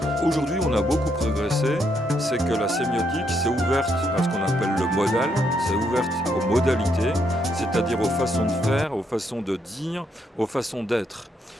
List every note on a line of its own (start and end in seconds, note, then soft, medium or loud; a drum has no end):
0.00 2.37 D2 medium
0.00 0.12 D2 loud
0.00 2.40 D3 medium
0.00 3.44 D4 medium
0.00 2.40 F4 medium
0.00 4.23 C5 medium
0.00 8.84 C5 medium
0.00 8.84 D5 medium
0.00 0.57 F5 loud
0.00 shaker medium
0.17 shaker soft
0.32 0.57 D3 medium
0.32 high conga soft
0.32 shaker medium
0.46 shaker soft
0.61 0.87 D2 medium
0.61 1.22 C5 loud
0.61 shaker medium
0.76 high conga soft
0.76 shaker soft
0.91 1.08 D2 medium
0.91 shaker medium
1.06 shaker soft
1.21 1.38 D2 medium
1.21 1.52 D5 loud
1.21 high conga soft
1.21 shaker medium
1.36 shaker soft
1.50 1.76 D3 loud
1.50 1.81 C5 loud
1.50 shaker medium
1.65 high conga soft
1.65 shaker soft
1.80 2.05 A2 medium
1.80 2.41 E5 loud
1.80 shaker medium
1.95 shaker soft
2.10 2.20 D3 loud
2.10 high conga soft
2.10 shaker medium
2.25 shaker soft
2.39 2.50 F2 loud
2.39 8.84 F2 medium
2.39 8.84 F3 medium
2.39 2.68 F5 loud
2.39 shaker medium
2.54 8.84 C4 medium
2.54 shaker soft
2.66 2.95 F3 medium
2.66 7.79 G4 medium
2.66 3.54 G5 loud
2.66 high conga soft
2.66 shaker medium
2.76 8.84 A3 medium
2.84 shaker soft
2.99 3.24 F2 medium
2.99 shaker medium
3.14 high conga soft
3.14 shaker soft
3.28 3.45 F2 medium
3.28 shaker medium
3.43 shaker soft
3.58 3.75 F2 medium
3.58 3.86 F5 loud
3.58 high conga soft
3.58 shaker medium
3.73 shaker soft
3.88 4.13 F2 medium
3.88 4.19 E5 loud
3.88 shaker medium
4.03 high conga soft
4.03 shaker soft
4.17 4.28 F3 loud
4.17 4.78 G5 loud
4.17 shaker medium
4.33 shaker soft
4.48 4.58 C3 medium
4.48 high conga soft
4.48 shaker medium
4.63 shaker soft
4.77 4.87 F2 medium
4.77 5.06 A5 loud
4.77 shaker medium
4.92 high conga soft
4.92 shaker soft
5.06 5.32 A2 loud
5.06 5.97 A#5 loud
5.06 shaker medium
5.22 shaker soft
5.36 5.47 C3 loud
5.36 high conga soft
5.36 shaker medium
5.51 shaker soft
5.66 5.91 F2 medium
5.66 shaker medium
5.81 high conga soft
5.81 shaker soft
5.95 6.06 F2 medium
5.95 6.25 A5 loud
5.95 shaker medium
6.11 shaker soft
6.25 6.51 F3 medium
6.25 6.57 C5 loud
6.25 high conga soft
6.25 shaker medium
6.41 shaker soft
6.55 6.81 F2 medium
6.55 6.80 E5 loud
6.55 shaker medium
6.70 high conga soft
6.70 shaker soft
6.78 6.89 F5 medium
6.85 7.02 F2 medium
6.85 6.98 E5 medium
6.85 shaker medium
6.97 7.07 D5 medium
6.97 shaker soft
7.06 7.16 E5 medium
7.14 7.32 F2 medium
7.14 7.45 F5 loud
7.14 high conga soft
7.14 shaker medium
7.30 shaker soft
7.44 7.70 F2 medium
7.44 7.75 G5 loud
7.44 shaker medium
7.59 8.84 F4 medium
7.59 high conga soft
7.59 shaker soft
7.74 7.84 F3 loud
7.74 8.33 F5 loud
7.74 shaker medium
7.89 shaker soft
8.04 8.14 C3 medium
8.04 high conga soft
8.04 shaker medium
8.19 shaker soft
8.33 8.44 F2 medium
8.33 8.84 E5 loud
8.33 shaker medium
8.48 high conga soft
8.48 shaker soft
8.63 8.84 A2 loud
8.63 shaker medium
8.78 shaker soft